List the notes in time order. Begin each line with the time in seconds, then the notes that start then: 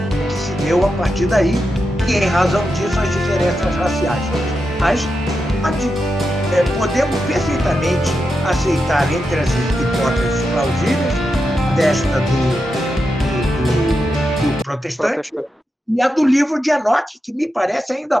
Already playing: D3 G3 B3 D4 G4 B4
0.10 G1 G2 D3 G3 B3 D4 G4 B4, kick, closed hi-hat
0.15 G4
0.35 D4 G4 B4, closed hi-hat
0.58 G3 D4 G4 B4, snare, closed hi-hat
0.82 G1, kick, closed hi-hat
1.05 B1 G3 D4 G4 B4, kick, closed hi-hat
1.29 D4 G4 B4, closed hi-hat
1.53 snare, closed hi-hat
1.75 D4 G4 B4, kick, closed hi-hat
1.99 F1 F2 F3 A3 C4 F4 A4, kick, crash
2.21 C4 F4, open hi-hat
2.46 A3 C4 F4 A4, snare, open hi-hat
2.66 E4 F4 A4, open hi-hat
2.70 C4
2.89 F4, open hi-hat
2.93 F1 F3 A3 C4 F4 A4, kick
3.16 C4 F4 A4, open hi-hat
3.36 D4, open hi-hat
3.40 F3, snare
3.58 E4 A4
3.63 D2 D3 D4 F4, kick, open hi-hat
3.84 D3 A3 D4 F4, open hi-hat
3.88 D3 A4
4.08 D2 C4 F4, open hi-hat
4.31 A3 B3 D4 F4 A4, snare, open hi-hat
4.55 A3 D4, open hi-hat
4.79 D2 D3 A3 D4 F4 A4, kick, open hi-hat
5.03 D4 F4 A4, open hi-hat
5.26 D3, snare, open hi-hat
5.49 G1 G2 D4 G4 B4, kick, open hi-hat
5.70 G1 G2 G3 D4 G4 B4 D5 B5 D6, open hi-hat, tambourine
5.78 B3
5.96 G4, open hi-hat, tambourine
6.01 D4
6.19 G3 B3 D4 G4 B4, snare, open hi-hat, tambourine
6.43 D4 F4, snare, open hi-hat, tambourine
6.66 G1 G3 D4 G4 B4, kick, open hi-hat, tambourine
6.70 G4
6.89 D4 G4 B4, open hi-hat, tambourine
7.11 G3 D4, snare, open hi-hat, tambourine
7.35 E1 B3 D4 E4 G4 B4, open hi-hat
7.59 F1 F3 C4 D#4 A4 C5 F5 C6 D#6, kick, open hi-hat, tambourine
7.83 F1 D4 A4, open hi-hat, tambourine
8.06 C4 D#4 A4 C5, snare, open hi-hat, tambourine
8.29 D4 D#4 A4 C5, open hi-hat, tambourine
8.52 F1 F3 C4 D#4 A4 C5, kick, open hi-hat, tambourine
8.76 D#4 A4 C5, open hi-hat, tambourine
8.99 F3, snare, open hi-hat, tambourine
9.23 F1 C4 D#4 A4 C5, open hi-hat, tambourine
9.46 A#1 A#2 F3 A3 A#3 D4 F4 A#4 D5 F5 D6, kick, crash, tambourine
9.70 A#1 A#3 D4 F4 A#4, kick, tambourine, crash
9.74 A#3
9.93 A#3, snare, tambourine, crash
9.98 A#3
10.16 A#1 D4, kick, tambourine, crash
10.40 A#2 D3 F3 A#3 D4 F4 A#4, tambourine, crash
10.45 D4
10.62 F2 A#3 C4 D4 F4 A#4, tambourine, crash
10.67 A#3
10.86 D3 A#3 D4 F4 A#4, snare, tambourine, crash
11.10 B1 D4 F4, kick, tambourine, crash
11.33 C2 C3 E3 G3 C4 D4 E4 G4 C5 E5 C6, kick, tambourine, crash
11.55 G2 G3 C4 E4 C5, kick, tambourine, crash
11.80 G3 E4, snare, tambourine, crash
12.02 G2 G3 C4 D4 E4 C5, kick, tambourine, crash
12.26 C2 C3 E3 G3 C4 E4 C5, tambourine, crash
12.40 snare
12.47 G3 C4 E4 C5, tambourine, crash
12.52 A#3
12.71 E3 G3 C4 E4 C5, snare, tambourine, crash
12.75 C4
12.97 C2 C4, kick, tambourine, crash
13.19 D2 D3 G3 A3 D4 F4 A4 D5 A5 D6, kick, tambourine, crash
13.42 D2 A3 D4 F4 A4, kick, tambourine, crash
13.65 A3, snare, tambourine, crash
13.89 D2 D4 F4 A4, kick, tambourine, crash
14.13 D3 A3 D4 F4 A4, tambourine, crash
14.36 A1 A3 C4 F4 A4, tambourine, crash
14.41 D4
14.59 tambourine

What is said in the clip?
que se deu a partir daí e, em razão disso, as diferenças raciais. Mas pode, é, podemos perfeitamente aceitar entre as hipóteses plausíveis desta do, do, do, do protestante, protestante, e a do livro de Enoch, que me parece ainda